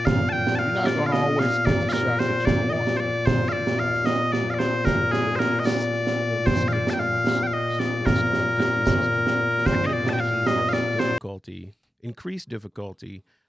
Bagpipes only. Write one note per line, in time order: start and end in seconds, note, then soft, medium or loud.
0.00 11.18 A#2 medium
0.05 0.29 F5 loud
0.29 0.55 G5 loud
0.29 0.32 A5 loud
0.55 0.86 F5 loud
0.55 0.59 A5 loud
0.86 1.06 D5 loud
1.06 1.12 F5 medium
1.12 1.39 D#5 medium
1.39 1.65 F5 medium
1.65 1.89 D5 loud
1.89 2.19 A#4 medium
1.89 1.93 F5 medium
2.19 2.45 C5 medium
2.45 2.70 D5 loud
2.70 2.97 D5 medium
2.70 2.73 D#5 medium
2.97 3.00 C5 medium
2.97 3.26 D5 loud
3.26 3.49 C5 loud
3.49 3.79 D5 medium
3.49 3.52 F5 medium
3.79 4.06 F5 medium
4.06 4.32 D#5 medium
4.32 4.50 D5 medium
4.50 4.59 D5 medium
4.50 4.54 F5 medium
4.59 4.85 C5 medium
4.85 5.12 A#4 medium
5.12 5.36 G#4 medium
5.36 5.60 A#4 medium
5.36 5.39 C5 medium
5.60 5.66 D#5 medium
5.66 6.46 D5 loud
6.46 6.68 C5 loud
6.68 6.73 F5 medium
6.73 6.90 D5 medium
6.90 6.99 G5 medium
6.90 6.93 A5 medium
6.99 7.43 F5 loud
7.43 7.53 F5 medium
7.43 7.47 G5 medium
7.53 7.79 D#5 medium
7.79 8.06 D5 medium
8.06 9.66 A#4 medium
9.66 9.86 C5 loud
9.86 9.93 D#5 medium
9.93 10.09 D5 loud
10.09 10.20 G5 medium
10.09 10.13 A5 medium
10.20 10.47 F5 loud
10.47 10.69 D#5 loud
10.69 10.73 F5 medium
10.73 10.99 D5 medium
10.99 11.18 C5 loud